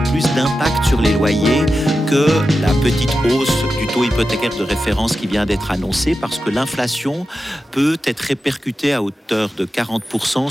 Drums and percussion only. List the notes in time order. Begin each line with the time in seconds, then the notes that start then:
0.05 closed hi-hat
0.24 snare, closed hi-hat, high conga
0.46 closed hi-hat
0.65 closed hi-hat, muted conga
0.87 kick, closed hi-hat
1.05 closed hi-hat, muted conga
1.27 closed hi-hat
1.45 closed hi-hat, low conga
1.67 kick, closed hi-hat
1.87 snare, high conga
2.27 snare, high conga
2.49 snare
2.67 kick, closed hi-hat, muted conga
2.89 snare, closed hi-hat
3.08 closed hi-hat
3.29 closed hi-hat
3.48 snare, closed hi-hat, high conga
3.70 closed hi-hat
3.89 closed hi-hat, muted conga
4.11 kick, closed hi-hat
4.29 closed hi-hat, muted conga
4.51 closed hi-hat
4.69 closed hi-hat
4.92 kick, closed hi-hat
5.10 snare, closed hi-hat, high conga
5.33 closed hi-hat
5.51 kick, closed hi-hat, high conga
5.74 closed hi-hat
5.92 kick, closed hi-hat, muted conga
6.13 closed hi-hat
6.32 closed hi-hat
6.53 closed hi-hat
6.73 snare, closed hi-hat, high conga
6.95 closed hi-hat
7.14 closed hi-hat, muted conga
7.36 kick, closed hi-hat
7.54 closed hi-hat, muted conga
7.76 closed hi-hat
7.94 closed hi-hat, low conga
8.17 kick, closed hi-hat
8.34 snare, high conga
8.75 mid tom, high conga
8.97 floor tom